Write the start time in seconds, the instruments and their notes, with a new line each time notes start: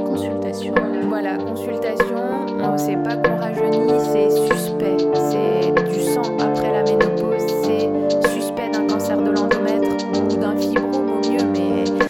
Already playing: steel-string acoustic guitar G2 G3 A#3 D4 A#4, ambient pad A#3 D4 G4 D5
0.13 steel-string acoustic guitar G2, shaker
0.31 shaker
0.44 steel-string acoustic guitar D4
0.61 shaker
0.75 steel-string acoustic guitar G3, cross-stick, shaker
0.93 shaker
1.07 steel-string acoustic guitar A#4
1.24 shaker
1.38 steel-string acoustic guitar G2, shaker
1.47 shaker
1.68 steel-string acoustic guitar A#3
1.86 shaker
2.00 steel-string acoustic guitar G3, cross-stick, shaker
2.16 shaker
2.32 steel-string acoustic guitar A#4
2.48 shaker
2.62 steel-string acoustic guitar D3, ambient pad A3 F4 D5, shaker
2.79 shaker
2.94 steel-string acoustic guitar F4
3.10 shaker
3.24 steel-string acoustic guitar F3, cross-stick, shaker
3.42 shaker
3.56 steel-string acoustic guitar A4
3.73 shaker
3.88 steel-string acoustic guitar D3, shaker
4.04 shaker
4.19 steel-string acoustic guitar D4
4.36 shaker
4.46 shaker
4.51 steel-string acoustic guitar F3, cross-stick, shaker
4.57 shaker
4.67 shaker
4.82 steel-string acoustic guitar A4
4.99 shaker
5.13 steel-string acoustic guitar D3, ambient pad C5, shaker
5.31 shaker
5.44 steel-string acoustic guitar F4
5.62 shaker
5.75 steel-string acoustic guitar F3, cross-stick, shaker
5.93 shaker
6.07 steel-string acoustic guitar A4
6.24 shaker
6.38 steel-string acoustic guitar D3, shaker
6.56 shaker
6.69 steel-string acoustic guitar D4
6.86 shaker
7.00 steel-string acoustic guitar F3, cross-stick, shaker
7.17 shaker
7.32 steel-string acoustic guitar A4
7.48 shaker
7.63 steel-string acoustic guitar G2, ambient pad A#3 D4 G4 D5, shaker
7.79 shaker
7.94 steel-string acoustic guitar D4
8.10 shaker
8.24 steel-string acoustic guitar G3, cross-stick, shaker
8.41 shaker
8.57 steel-string acoustic guitar A#4
8.73 shaker
8.89 steel-string acoustic guitar G2, shaker
9.04 shaker
9.20 steel-string acoustic guitar A#3
9.36 shaker
9.51 steel-string acoustic guitar G3, cross-stick, shaker
9.68 shaker
9.82 steel-string acoustic guitar A#4
9.99 shaker
10.13 steel-string acoustic guitar G2, shaker
10.30 shaker
10.44 steel-string acoustic guitar D4
10.61 shaker
10.76 steel-string acoustic guitar G3, cross-stick, shaker
10.93 shaker
11.07 steel-string acoustic guitar A#4
11.23 shaker
11.39 steel-string acoustic guitar G2, shaker
11.55 shaker
11.70 steel-string acoustic guitar A#3
11.86 shaker
12.01 steel-string acoustic guitar G3, cross-stick, shaker